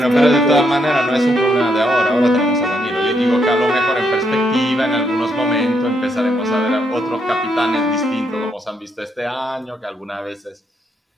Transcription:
0.05 B3
0.33 D4
0.58 E4
0.86 F#4
1.10 B3
1.36 G4
1.60 E4
1.85 F#4
2.12 B3
2.38 D4
2.63 F#4
2.90 G4
3.15 B3
3.42 A4
3.69 F#4
3.96 G4
4.25 A3
4.55 C4
4.82 D4
5.07 E4
5.34 D4
5.60 B3
5.86 C4
6.15 B3
6.41 A3
6.68 C4
6.95 E4
7.22 F#4
7.46 E4
7.74 D4
8.03 C4
8.31 A3

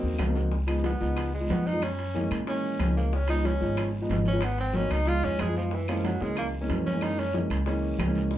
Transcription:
Already playing: F#3 A#3 C4 D#4
0.02 D#2 D#5, low bongo, high conga
0.19 C#2 F5, low bongo, high conga, high timbale, low timbale, short guiro, claves
0.26 F#3 A#3 C4 D#4
0.35 F#5, low bongo, high conga, short guiro
0.52 high bongo, high conga, long guiro
0.67 F3 G#3 B3 D#4, high bongo, high conga, high timbale, claves
0.84 B3, high bongo, high conga, high timbale, low timbale, short guiro
1.00 C#2 F3 G#3 B3 D#4, high conga, short guiro
1.17 high bongo, high conga, high timbale, long guiro, claves
1.33 G#3, high bongo, high conga
1.40 F3 G#3 B3 D#4
1.50 F#2 B3, high bongo, low bongo, high conga, high timbale, low timbale, short guiro
1.66 D#4, high bongo, high conga, short guiro
1.73 F3 G#3 B3 D#4
1.82 C#4, high bongo, high conga, high timbale, long guiro, claves
1.99 high bongo, high conga, high timbale
2.14 E3 G#3 A#3 C#4, high bongo, high conga, low timbale, short guiro
2.31 A#2, high timbale, short guiro, claves
2.46 E3 G#3 A#3 C#4, high bongo, high conga, high timbale, long guiro
2.64 high bongo, high conga
2.79 C#2, high bongo, low bongo, high conga, high timbale, low timbale, short guiro, claves
2.87 E3 G#3 A#3 C#4
2.97 A#3, high bongo, short guiro
3.13 C#4, high bongo, high conga, long guiro
3.28 F3 G#3 B3 D#4, high bongo, high conga, high timbale, claves
3.45 C#4, high bongo, high conga, high timbale, low timbale, short guiro
3.61 G#1 F3 G#3 B3 D#4, high conga, short guiro
3.77 high bongo, high conga, high timbale, long guiro, claves
3.93 high bongo, high conga
4.01 F3 G#3 B3 D#4
4.09 G#1, high bongo, low bongo, high conga, high timbale, low timbale, short guiro
4.25 C#4, high bongo, high conga, short guiro
4.33 F3 G#3 B3 D#4
4.41 B3, high bongo, high timbale, long guiro, claves
4.57 C4, high bongo, high conga, high timbale
4.73 F#3 A#3 B3 C#4 D#4, high bongo, high conga, low timbale, short guiro
4.91 C#2 D#4, high timbale, short guiro, claves
5.06 F3 G#3 B3 D#4 F4, high bongo, high conga, high timbale, long guiro
5.22 F2 C#4, high bongo, high conga
5.39 F#2 G#3, high bongo, low bongo, high conga, high timbale, low timbale, short guiro, claves
5.48 F3 G#3 B3 D#4
5.55 F3, high bongo, short guiro
5.71 E3, high bongo, high conga, long guiro
5.88 E3 F3 G#3 A#3 C#4, high bongo, high conga, high timbale, claves
6.04 F#3, high bongo, high conga, high timbale, low timbale, short guiro
6.20 C#2 E3 G#3 A#3 C#4, high conga, short guiro
6.37 A#3, high bongo, high conga, high timbale, long guiro, claves
6.53 high bongo, high conga
6.61 E3 G#3 A#3 C#4
6.69 F#2, high bongo, low bongo, high conga, high timbale, low timbale, short guiro
6.85 C#4, high bongo, high conga, short guiro
6.93 E3 G#3 A#3 C#4
7.01 D#4, high bongo, high timbale, long guiro, claves
7.18 C#4, high bongo, high conga, high timbale
7.33 E3 G#3 A#3 C#4, high bongo, high conga, low timbale, short guiro
7.50 C#2, high conga, high timbale, short guiro, claves
7.66 E3 G#3 A#3 C#4, high bongo, high conga, high timbale, long guiro
7.82 high bongo, high conga
7.98 C#2, high bongo, low bongo, high conga, high timbale, low timbale, short guiro, claves
8.06 E3 G#3 A#3 C#4
8.15 high bongo, short guiro
8.31 high bongo, high conga, long guiro

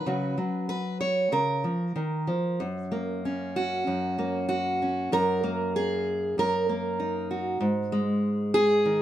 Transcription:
Already playing: C#4 B4
0.06 C#3 F#3 F#4
0.38 F#3
0.69 B4
1.01 C#5
1.32 C#3 A#4
1.64 F3
1.96 D#3
2.27 F3
2.60 F#2
2.92 A#3
3.25 C#4
3.56 F#4
3.87 F#2
4.18 A#3
4.49 F#4
4.82 C#4
5.12 F#2 A#4
5.43 A#3
5.76 G#4
6.38 F#2 A#4
6.69 A#3
7.00 D#4
7.31 F#4
7.61 G#2
7.92 G#3
8.54 G#4
8.85 D#3

